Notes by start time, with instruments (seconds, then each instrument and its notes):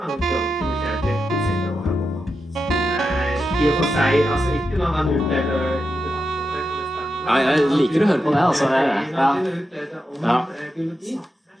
0.09 tenor saxophone C#4
0.19 upright bass D#2, tenor saxophone F4
0.61 upright bass C#2, tenor saxophone D#4
1.02 upright bass G#2, tenor saxophone C#4
1.30 grand piano D#3 G#3 C#4 F4, tenor saxophone F4
1.45 upright bass F#2
1.85 upright bass F2, grand piano D#3 G#3 C#4 F4
2.27 upright bass E2
2.56 tenor saxophone C#4
2.68 upright bass D#2, grand piano F3 A#3 D#4 F#4, tenor saxophone F4
2.99 tenor saxophone C#4
3.10 upright bass C#2
3.40 tenor saxophone D#4
3.51 upright bass A#1, tenor saxophone F4
3.79 grand piano D#3 G#3 C#4 F4, tenor saxophone F4, muted upright bass stroke
3.93 upright bass G#1
4.35 upright bass C2
4.49 upright bass G#1
4.62 upright bass F1
4.76 upright bass C#2
5.05 grand piano D#2 C#3 F#3 C4 D#4
5.11 grand piano D#3
5.15 upright bass D#2, grand piano F#3
5.20 grand piano G#3, tenor saxophone F#4
5.26 grand piano C#4
5.31 grand piano F5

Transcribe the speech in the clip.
Han er dørgende kjedelig å sitte og høre på. Eh, I og for seg, altså ikke når han utleder i debatter, det kan være spennende. Ja, jeg liker å høre på det, altså. Når Jeg- han ja. begynner å utlede om Ja. eh, biologi,